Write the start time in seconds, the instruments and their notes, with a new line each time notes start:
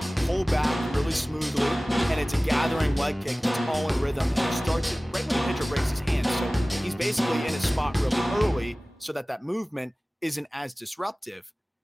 0.01 fingered electric bass F#2, closed hi-hat
0.17 fingered electric bass F#1, kick, closed hi-hat
0.48 fingered electric bass B1, kick, closed hi-hat
0.63 fingered electric bass A#1, snare, closed hi-hat
0.94 fingered electric bass C#2, kick, closed hi-hat
1.10 fingered electric bass E1, closed hi-hat
1.41 fingered electric bass D2, closed hi-hat
1.56 fingered electric bass C#2, snare, closed hi-hat
1.87 fingered electric bass B1, snare
1.97 snare
2.03 fingered electric bass G1, kick, closed hi-hat
2.34 fingered electric bass B1, kick, closed hi-hat
2.49 fingered electric bass B1, snare, closed hi-hat
2.80 fingered electric bass B1, kick, closed hi-hat
2.96 fingered electric bass G2, closed hi-hat
3.27 fingered electric bass B2, closed hi-hat
3.43 fingered electric bass A#2, snare, closed hi-hat
3.74 fingered electric bass F#2, closed hi-hat
3.89 fingered electric bass F#1, kick, closed hi-hat
4.20 fingered electric bass B1, kick, closed hi-hat
4.36 fingered electric bass A#1, snare, closed hi-hat
4.67 fingered electric bass F#1, kick, closed hi-hat
4.83 fingered electric bass E1, closed hi-hat
5.14 fingered electric bass D2, closed hi-hat
5.30 fingered electric bass C#2, snare, closed hi-hat
5.61 fingered electric bass G#1, closed hi-hat
5.76 fingered electric bass G1, kick, closed hi-hat
6.07 fingered electric bass B1, kick, closed hi-hat
6.23 fingered electric bass B1, snare, closed hi-hat
6.54 fingered electric bass B1, kick, closed hi-hat
6.70 fingered electric bass G2, closed hi-hat
7.01 fingered electric bass B2, closed hi-hat
7.17 fingered electric bass A#2, snare, closed hi-hat
7.48 fingered electric bass F#2, closed hi-hat
7.64 fingered electric bass F#1, kick, closed hi-hat
7.95 fingered electric bass B1, kick, closed hi-hat
8.10 fingered electric bass A#1, snare, closed hi-hat
8.41 fingered electric bass C#2, kick, closed hi-hat